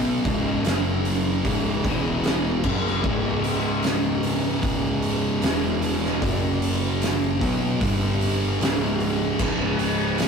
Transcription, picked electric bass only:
Already playing: B1
0.25 C#1
0.65 F#1
1.46 C#1
1.85 E1
2.65 F#1
3.04 C#1
5.42 E1
6.22 F#1
7.42 B1
7.81 G1
8.60 C#1
9.40 C#1

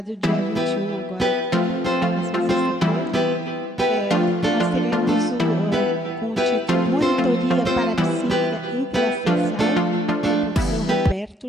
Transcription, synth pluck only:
0.23 E3 G3 B3 E4
1.52 F3 A3 C4 F4
2.02 F3 A3 C4 F4
2.34 F3 A3 C4 F4
2.81 E3 G3 B3 E4
4.10 F3 A3 D4 F4
4.60 F3 A3 D4 F4
4.92 F3 A3 D4 F4
5.40 E3 G3 B3 E4
6.68 F3 A3 C4 F4
7.18 F3 A3 C4 F4
7.50 F3 A3 C4 F4
7.98 E3 G3 B3 E4
9.26 F3 A3 D4 F4
9.76 F3 A3 D4 F4
10.08 F3 A3 D4 F4
10.56 E3 G3 B3 E4

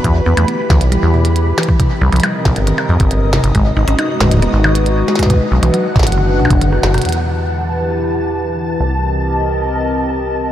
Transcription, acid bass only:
0.04 E2
0.26 E2
0.37 E2
0.70 D2
0.81 B1
1.03 E2
2.02 C2
2.13 C2
2.45 A#1
2.56 G1
2.89 F2
3.00 G1
3.44 G1
3.55 G#1
3.77 G#1
3.88 G#1
4.20 F#1
4.31 D#1
4.53 G#1
5.52 B1
5.63 B1
5.96 A1
6.07 F#1
6.40 B1
6.50 F#1
6.83 F#1
7.05 E2
8.80 C2

